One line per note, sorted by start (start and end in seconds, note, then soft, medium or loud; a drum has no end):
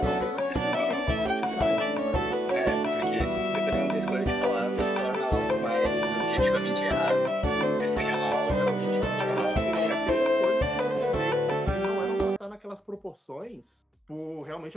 0.02 0.20 B2 medium
0.02 0.20 F#3 medium
0.02 0.19 A3 medium
0.02 0.20 B3 medium
0.02 0.20 C#4 medium
0.02 0.18 D4 medium
0.02 0.39 A4 medium
0.02 0.20 A4 loud
0.02 bodhran medium
0.20 0.36 B3 medium
0.20 0.37 B3 soft
0.20 0.29 B4 medium
0.20 bodhran soft
0.37 0.55 F#3 medium
0.37 0.55 B3 medium
0.37 0.54 C#4 medium
0.37 0.55 C#4 medium
0.37 0.54 D4 medium
0.37 0.57 C#5 loud
0.37 0.55 C#5 medium
0.37 bodhran medium
0.55 0.74 B2 medium
0.55 0.71 F#3 medium
0.55 0.72 B3 medium
0.55 0.73 C#4 medium
0.55 0.73 D4 medium
0.55 0.72 D5 medium
0.55 0.76 D5 loud
0.55 bodhran loud
0.72 0.90 F#3 medium
0.72 0.91 B3 medium
0.72 0.91 C#4 medium
0.72 0.89 D4 medium
0.72 0.90 E4 medium
0.72 0.91 E5 medium
0.72 0.94 E5 loud
0.72 bodhran medium
0.89 1.09 B3 medium
0.89 1.08 C#4 medium
0.89 1.06 D4 medium
0.89 1.08 D4 medium
0.89 1.09 D5 medium
0.89 1.11 D5 loud
0.89 bodhran medium
1.07 1.26 A2 medium
1.07 1.26 E3 medium
1.07 1.26 A3 medium
1.07 1.26 C#4 medium
1.07 1.25 E4 medium
1.07 1.24 E4 loud
1.07 1.24 E5 loud
1.07 1.26 E5 loud
1.07 bodhran medium
1.25 1.43 A3 soft
1.25 1.44 C#4 soft
1.25 1.43 E4 soft
1.25 1.42 G4 medium
1.25 1.44 G5 loud
1.25 1.43 G5 loud
1.25 bodhran soft
1.43 1.61 E3 medium
1.43 1.61 A3 medium
1.43 1.60 C#4 medium
1.43 1.60 E4 medium
1.43 1.60 F#4 medium
1.43 1.60 F#5 loud
1.43 1.64 F#5 loud
1.43 bodhran medium
1.60 1.80 A2 medium
1.60 1.76 E3 medium
1.60 1.77 A3 medium
1.60 1.78 C#4 medium
1.60 1.79 E4 medium
1.60 1.77 E4 medium
1.60 1.79 E5 medium
1.60 1.81 E5 loud
1.60 bodhran medium
1.78 1.96 E3 medium
1.78 1.96 A3 medium
1.78 1.95 C#4 medium
1.78 1.96 D4 medium
1.78 1.94 E4 medium
1.78 2.15 D5 loud
1.78 1.96 D5 loud
1.78 bodhran medium
1.95 2.13 A3 medium
1.95 2.13 C#4 medium
1.95 2.14 C#4 medium
1.95 2.13 E4 medium
1.95 2.16 C#5 medium
1.95 bodhran medium
2.13 2.31 D2 medium
2.13 2.31 A2 medium
2.13 2.32 E3 medium
2.13 2.30 A3 medium
2.13 2.31 A3 medium
2.13 2.30 D4 medium
2.13 2.29 F#4 loud
2.13 2.31 A4 loud
2.13 2.34 A4 loud
2.13 bodhran medium
2.31 2.46 E3 soft
2.31 2.48 A3 soft
2.31 2.48 B3 medium
2.31 2.48 D4 medium
2.31 2.49 F#4 medium
2.31 2.52 B4 medium
2.47 2.66 E3 medium
2.47 2.66 A3 medium
2.47 2.66 C#4 medium
2.47 2.65 D4 medium
2.47 2.65 F#4 medium
2.47 2.68 C#5 medium
2.47 2.69 C#5 loud
2.47 bodhran medium
2.66 2.85 D2 medium
2.66 2.85 A2 medium
2.66 2.82 E3 medium
2.66 2.83 A3 medium
2.66 2.84 D4 medium
2.66 2.83 D4 medium
2.66 2.84 F#4 medium
2.66 2.86 D5 medium
2.66 2.84 D5 loud
2.66 bodhran medium
2.83 3.02 E3 medium
2.83 3.02 A3 medium
2.83 3.01 D4 medium
2.83 3.01 E4 medium
2.83 3.00 F#4 medium
2.83 3.04 E5 medium
2.83 3.04 E5 loud
2.83 bodhran medium
3.01 3.18 E3 medium
3.01 3.19 A3 medium
3.01 3.20 D4 medium
3.01 3.19 F#4 medium
3.01 3.22 F#5 medium
3.01 bodhran medium
3.19 3.37 E3 medium
3.19 3.37 G3 medium
3.19 3.37 B3 loud
3.19 4.04 E4 medium
3.19 3.35 F#4 medium
3.19 4.02 E5 medium
3.19 4.08 E5 loud
3.19 bodhran medium
3.36 3.54 G3 soft
3.36 3.54 B3 soft
3.36 3.55 F#4 soft
3.36 bodhran soft
3.54 3.72 E3 medium
3.54 3.71 G3 medium
3.54 3.71 B3 medium
3.54 3.70 F#4 medium
3.54 bodhran medium
3.72 3.88 E3 medium
3.72 3.89 G3 medium
3.72 3.90 B3 medium
3.72 3.90 F#4 medium
3.72 bodhran medium
3.90 4.08 E3 medium
3.90 4.08 G3 medium
3.90 4.08 B3 medium
3.90 4.06 F#4 medium
3.90 bodhran medium
4.07 4.23 G3 medium
4.07 4.24 B3 medium
4.07 4.25 F#4 medium
4.07 bodhran medium
4.24 4.58 G3 medium
4.24 4.60 B3 medium
4.24 4.42 D4 medium
4.24 4.61 D4 loud
4.24 4.61 G4 loud
4.24 4.44 D5 medium
4.24 4.46 D5 loud
4.24 bodhran medium
4.43 4.76 B3 medium
4.43 4.78 B4 medium
4.43 4.81 B4 loud
4.43 bodhran medium
4.59 4.78 G3 medium
4.59 4.78 B3 medium
4.59 4.77 D4 medium
4.59 4.76 G4 medium
4.78 5.15 G3 medium
4.78 5.11 A3 medium
4.78 5.14 B3 medium
4.78 5.14 D4 medium
4.78 5.12 G4 medium
4.78 4.98 A4 medium
4.78 4.99 A4 loud
4.78 bodhran medium
4.96 5.13 G4 medium
4.96 5.16 G4 medium
4.96 bodhran medium
5.13 5.30 A3 medium
5.13 5.32 B3 soft
5.13 5.31 D4 soft
5.13 5.31 G4 medium
5.13 5.26 A4 medium
5.13 5.32 A4 medium
5.13 bodhran medium
5.27 5.67 D2 medium
5.27 5.33 B4 medium
5.31 5.67 A2 medium
5.31 5.65 E3 medium
5.31 5.48 A3 medium
5.31 5.66 A3 medium
5.31 5.67 D4 medium
5.31 5.68 F#4 medium
5.31 5.43 A4 medium
5.31 5.52 A4 medium
5.31 bodhran loud
5.42 5.50 D5 medium
5.49 5.64 C4 medium
5.49 5.85 C5 medium
5.49 5.67 C5 medium
5.49 bodhran medium
5.66 5.84 E3 medium
5.66 5.84 A3 medium
5.66 5.83 C4 medium
5.66 5.84 D4 medium
5.66 5.83 F#4 medium
5.66 5.87 C5 loud
5.83 6.21 D2 medium
5.83 6.21 A2 medium
5.83 6.20 E3 medium
5.83 6.20 A3 medium
5.83 6.39 D4 medium
5.83 6.20 D4 medium
5.83 6.18 F#4 medium
5.83 6.38 D5 medium
5.83 6.38 D5 loud
5.83 bodhran medium
6.03 bodhran medium
6.20 6.37 E3 medium
6.20 6.38 A3 medium
6.20 6.38 D4 medium
6.20 6.37 F#4 medium
6.20 bodhran medium
6.37 6.73 C3 medium
6.37 6.72 E3 medium
6.37 6.73 G3 medium
6.37 6.53 C4 medium
6.37 6.73 C4 loud
6.37 6.74 G4 loud
6.37 6.48 C5 loud
6.37 6.58 C5 loud
6.37 bodhran medium
6.48 6.57 C5 medium
6.55 6.88 D4 medium
6.55 6.92 D5 loud
6.55 6.93 D5 loud
6.73 6.91 E3 medium
6.73 6.91 G3 medium
6.73 6.91 C4 medium
6.73 6.90 G4 medium
6.90 7.27 C3 medium
6.90 7.27 E3 medium
6.90 7.27 G3 medium
6.90 7.26 C4 medium
6.90 7.02 E4 medium
6.90 7.24 G4 medium
6.90 7.10 E5 medium
6.90 7.11 E5 loud
6.90 bodhran medium
7.04 7.08 D4 medium
7.04 bodhran medium
7.08 7.26 C4 medium
7.08 7.28 C5 medium
7.08 7.29 C5 loud
7.25 7.44 G3 soft
7.25 7.44 C4 medium
7.25 7.42 E4 medium
7.25 7.43 G4 medium
7.25 7.45 E5 medium
7.25 7.44 E5 medium
7.25 bodhran medium
7.43 7.79 D2 medium
7.43 7.79 A2 medium
7.43 7.77 D3 medium
7.43 7.78 A3 medium
7.43 7.60 D4 medium
7.43 7.79 D4 medium
7.43 7.80 F#4 medium
7.43 7.79 D5 loud
7.43 7.64 D5 loud
7.43 bodhran medium
7.61 7.77 C4 medium
7.61 7.81 C5 loud
7.61 bodhran medium
7.78 7.96 D3 medium
7.78 7.96 A3 medium
7.78 7.96 B3 medium
7.78 7.96 D4 medium
7.78 7.95 F#4 medium
7.78 7.97 B4 medium
7.78 7.99 B4 loud
7.96 8.33 D2 medium
7.96 8.33 A2 medium
7.96 8.32 D3 medium
7.96 8.33 A3 medium
7.96 8.32 A3 medium
7.96 8.31 D4 medium
7.96 8.30 F#4 medium
7.96 8.15 A4 medium
7.96 8.34 A4 loud
7.96 bodhran medium
8.14 8.33 C5 medium
8.14 bodhran medium
8.31 8.49 D3 soft
8.31 8.50 A3 medium
8.31 8.48 D4 medium
8.31 8.50 D4 medium
8.31 8.49 F#4 medium
8.31 8.48 D5 medium
8.31 8.50 D5 medium
8.31 bodhran medium
8.49 8.84 C3 medium
8.49 8.82 D#3 medium
8.49 8.83 G3 medium
8.49 8.66 C4 medium
8.49 8.85 C4 medium
8.49 8.85 D#4 medium
8.49 8.61 C5 loud
8.49 8.69 C5 loud
8.49 bodhran medium
8.61 8.69 C5 medium
8.67 9.00 B3 medium
8.67 9.03 B4 medium
8.67 9.05 B4 loud
8.67 bodhran medium
8.83 9.02 D#3 medium
8.83 9.01 G3 medium
8.83 9.01 C4 medium
8.83 9.00 D#4 medium
9.01 9.38 C3 medium
9.01 9.38 D#3 medium
9.01 9.38 G3 medium
9.01 9.18 A3 medium
9.01 9.38 C4 medium
9.01 9.36 D#4 medium
9.01 9.21 A4 medium
9.01 9.23 A4 loud
9.01 bodhran medium
9.19 9.36 G3 medium
9.19 9.39 G4 medium
9.19 9.40 G4 loud
9.19 bodhran medium
9.37 9.56 G3 soft
9.37 9.56 C4 medium
9.37 9.55 D#4 medium
9.37 9.54 G4 medium
9.37 9.54 G5 medium
9.37 9.58 G5 loud
9.37 bodhran medium
9.55 9.90 A2 medium
9.55 9.89 E3 medium
9.55 9.90 A3 medium
9.55 9.91 C4 loud
9.55 9.72 E4 medium
9.55 9.91 E4 medium
9.55 9.71 E5 medium
9.55 9.73 E5 loud
9.55 bodhran medium
9.73 9.90 E4 medium
9.73 10.09 E5 loud
9.73 9.92 E5 loud
9.73 bodhran medium
9.90 10.08 E3 medium
9.90 10.07 A3 medium
9.90 10.07 C4 medium
9.90 10.09 D4 medium
9.90 10.06 E4 medium
9.90 10.10 D5 loud
10.07 10.44 A2 medium
10.07 10.44 E3 medium
10.07 10.43 A3 medium
10.07 10.43 C4 medium
10.07 10.58 C4 medium
10.07 10.41 E4 medium
10.07 10.23 C5 medium
10.07 10.63 C5 loud
10.07 bodhran medium
10.21 10.41 C5 medium
10.21 10.27 D5 medium
10.26 bodhran medium
10.39 10.60 E4 medium
10.39 10.45 B4 medium
10.43 10.61 A3 soft
10.43 10.60 C4 medium
10.43 10.63 C5 medium
10.43 bodhran medium
10.60 10.96 D2 medium
10.60 10.96 A2 medium
10.60 10.95 D3 loud
10.60 10.96 A3 loud
10.60 10.95 C4 medium
10.60 10.78 D4 medium
10.60 10.97 F#4 loud
10.60 10.79 D5 loud
10.60 10.81 D5 loud
10.60 bodhran medium
10.79 10.90 B3 medium
10.79 10.92 B4 loud
10.79 bodhran medium
10.91 11.04 C5 medium
10.95 11.13 D3 medium
10.95 11.12 A3 medium
10.95 11.13 C4 medium
10.95 11.12 F#4 medium
11.02 11.13 B3 medium
11.02 11.15 B4 medium
11.02 11.14 B4 medium
11.13 11.50 D2 medium
11.13 11.49 A2 medium
11.13 11.51 D3 medium
11.13 11.47 A3 medium
11.13 11.48 A3 medium
11.13 11.49 C4 medium
11.13 11.47 F#4 medium
11.13 11.33 A4 medium
11.13 11.34 A4 loud
11.13 bodhran medium
11.32 11.51 B4 medium
11.32 11.51 B4 loud
11.32 bodhran medium
11.48 11.66 D3 medium
11.48 11.65 A3 medium
11.48 11.67 A3 medium
11.48 11.67 C4 medium
11.48 11.66 F#4 medium
11.48 11.66 A4 medium
11.48 11.67 A4 medium
11.48 bodhran medium
11.66 12.33 G3 medium
11.66 12.01 G3 medium
11.66 12.02 B3 medium
11.66 12.04 D4 medium
11.66 12.33 G4 medium
11.66 12.34 G4 loud
11.66 12.03 G4 medium
11.66 bodhran medium
11.84 bodhran medium
12.02 12.19 G3 medium
12.02 12.20 B3 medium
12.02 12.19 D4 medium
12.02 12.18 G4 medium
12.20 12.36 G3 medium
12.20 12.36 B3 medium
12.20 12.36 D4 medium
12.20 12.36 G4 medium
12.20 bodhran medium